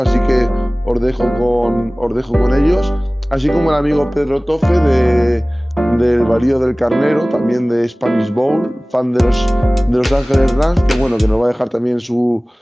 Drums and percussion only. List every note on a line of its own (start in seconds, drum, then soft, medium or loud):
9.20 kick loud
9.20 closed hi-hat medium
9.34 closed hi-hat medium
9.48 closed hi-hat medium
9.77 closed hi-hat medium
10.05 snare loud
10.05 clap loud
10.05 closed hi-hat medium
10.34 kick medium
10.34 closed hi-hat medium
10.48 closed hi-hat medium
10.62 closed hi-hat medium
10.77 kick loud
10.90 cross-stick loud
10.90 snare loud
10.90 clap medium
10.90 closed hi-hat medium
11.20 closed hi-hat medium